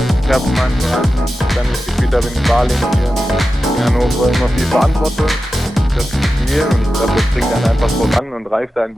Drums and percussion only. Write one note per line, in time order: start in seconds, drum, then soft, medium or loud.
0.09 kick loud
0.09 closed hi-hat medium
0.09 tambourine soft
0.09 cabasa soft
0.23 closed hi-hat soft
0.23 tambourine soft
0.23 cabasa soft
0.33 open hi-hat loud
0.33 tambourine medium
0.33 low conga medium
0.33 cabasa medium
0.46 closed hi-hat soft
0.46 tambourine soft
0.46 high conga medium
0.46 cabasa soft
0.56 kick loud
0.56 clap loud
0.56 closed hi-hat medium
0.56 tambourine medium
0.56 cabasa soft
0.70 closed hi-hat soft
0.70 tambourine soft
0.70 cabasa soft
0.80 open hi-hat loud
0.80 tambourine medium
0.80 cabasa medium
0.93 cross-stick medium
0.93 closed hi-hat soft
0.93 tambourine soft
0.93 cabasa soft
1.04 kick loud
1.04 closed hi-hat medium
1.04 tambourine medium
1.04 cabasa soft
1.17 closed hi-hat soft
1.17 tambourine soft
1.17 cabasa soft
1.27 open hi-hat loud
1.27 tambourine medium
1.27 cabasa medium
1.40 kick medium
1.40 cross-stick medium
1.40 closed hi-hat soft
1.40 tambourine soft
1.40 high conga medium
1.40 cabasa soft
1.50 kick loud
1.50 clap loud
1.50 closed hi-hat medium
1.50 tambourine medium
1.50 cabasa soft
1.64 clap soft
1.64 closed hi-hat soft
1.64 tambourine soft
1.64 cabasa soft
1.74 cross-stick medium
1.74 open hi-hat loud
1.74 tambourine loud
1.74 cabasa medium
1.88 tambourine soft
1.88 cabasa soft
1.98 kick loud
1.98 closed hi-hat loud
1.98 tambourine soft
1.98 cabasa soft
2.11 closed hi-hat soft
2.11 tambourine soft
2.11 cabasa soft
2.22 open hi-hat loud
2.22 tambourine loud
2.22 low conga medium
2.22 cabasa medium
2.35 closed hi-hat soft
2.35 tambourine soft
2.35 high conga medium
2.35 cabasa soft
2.45 kick loud
2.45 clap loud
2.45 closed hi-hat medium
2.45 tambourine medium
2.45 cabasa soft
2.58 closed hi-hat soft
2.58 tambourine soft
2.58 cabasa soft
2.69 open hi-hat loud
2.69 tambourine medium
2.69 cabasa medium
2.82 cross-stick medium
2.82 closed hi-hat soft
2.82 tambourine soft
2.82 cabasa soft
2.93 kick loud
2.93 closed hi-hat loud
2.93 tambourine medium
2.93 cabasa soft
3.06 closed hi-hat soft
3.06 tambourine soft
3.06 cabasa soft
3.16 open hi-hat loud
3.16 tambourine medium
3.16 cabasa medium
3.29 cross-stick medium
3.29 closed hi-hat soft
3.29 tambourine soft
3.29 high conga medium
3.29 cabasa soft
3.40 kick loud
3.40 clap loud
3.40 closed hi-hat loud
3.40 tambourine medium
3.40 cabasa soft
3.53 closed hi-hat soft
3.53 tambourine soft
3.53 cabasa soft
3.63 cross-stick medium
3.63 open hi-hat loud
3.63 tambourine loud
3.63 cabasa medium
3.77 tambourine soft
3.77 cabasa soft
3.87 kick loud
3.87 closed hi-hat loud
3.87 tambourine medium
3.87 cabasa soft
4.00 closed hi-hat soft
4.00 tambourine soft
4.00 cabasa soft
4.10 open hi-hat loud
4.10 tambourine loud
4.10 low conga medium
4.10 cabasa medium
4.24 closed hi-hat soft
4.24 tambourine soft
4.24 high conga medium
4.24 cabasa soft
4.34 kick loud
4.34 clap loud
4.34 closed hi-hat medium
4.34 tambourine medium
4.34 cabasa soft
4.47 closed hi-hat soft
4.47 tambourine soft
4.47 cabasa soft
4.58 open hi-hat loud
4.58 tambourine loud
4.58 cabasa medium
4.71 cross-stick medium
4.71 closed hi-hat soft
4.71 tambourine soft
4.71 cabasa soft
4.81 kick loud
4.81 closed hi-hat loud
4.81 tambourine medium
4.81 cabasa soft
4.94 closed hi-hat soft
4.94 tambourine soft
4.94 high conga medium
4.94 cabasa soft
5.04 open hi-hat loud
5.04 tambourine loud
5.04 cabasa medium
5.18 kick medium
5.18 cross-stick medium
5.18 closed hi-hat soft
5.18 tambourine soft
5.18 high conga medium
5.18 cabasa soft
5.29 clap loud
5.29 closed hi-hat loud
5.29 tambourine medium
5.29 cabasa soft
5.42 clap soft
5.42 closed hi-hat soft
5.42 tambourine soft
5.42 cabasa soft
5.53 cross-stick medium
5.53 open hi-hat loud
5.53 tambourine loud
5.53 cabasa medium
5.65 closed hi-hat soft
5.65 tambourine soft
5.65 high conga medium
5.65 cabasa soft
5.76 kick loud
5.76 closed hi-hat loud
5.76 tambourine medium
5.76 cabasa soft
5.89 closed hi-hat soft
5.89 tambourine soft
5.89 cabasa soft
5.99 open hi-hat loud
5.99 tambourine loud
5.99 low conga medium
5.99 cabasa medium
6.13 closed hi-hat soft
6.13 tambourine soft
6.13 high conga medium
6.13 cabasa soft
6.23 kick loud
6.23 clap loud
6.23 closed hi-hat medium
6.23 tambourine medium
6.23 cabasa soft
6.37 closed hi-hat soft
6.37 tambourine soft
6.37 cabasa soft
6.47 open hi-hat loud
6.47 tambourine medium
6.47 cabasa medium
6.60 cross-stick medium
6.60 closed hi-hat soft
6.60 tambourine soft
6.60 cabasa soft
6.71 kick loud
6.71 closed hi-hat loud
6.71 tambourine medium
6.71 cabasa soft
6.84 closed hi-hat soft
6.84 tambourine soft
6.84 cabasa soft
6.94 open hi-hat loud
6.94 tambourine medium
6.94 cabasa medium
7.07 cross-stick medium
7.07 closed hi-hat soft
7.07 tambourine soft
7.07 high conga medium
7.07 cabasa soft
7.18 kick loud
7.18 clap loud
7.18 closed hi-hat loud
7.18 tambourine medium
7.18 cabasa soft
7.31 closed hi-hat soft
7.31 tambourine soft
7.31 cabasa soft
7.41 cross-stick medium
7.41 open hi-hat loud
7.41 tambourine loud
7.41 cabasa medium
7.55 tambourine soft
7.55 cabasa soft
7.65 kick loud
7.65 closed hi-hat loud
7.65 tambourine soft
7.65 cabasa soft
7.78 closed hi-hat soft
7.78 tambourine soft
7.78 cabasa soft
7.89 open hi-hat loud
7.89 tambourine medium
7.89 low conga medium
7.89 cabasa medium
8.02 closed hi-hat soft
8.02 tambourine soft
8.02 high conga medium
8.02 cabasa soft
8.12 kick loud
8.12 clap loud
8.12 closed hi-hat medium
8.12 cabasa soft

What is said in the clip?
Ich habe meinen Verein, dann ich gespielt habe in Baling und hier in, in Hannover immer viel Verantwortung. Ich darf viel spielen und ich glaube, das bringt einen einfach voran und reift einen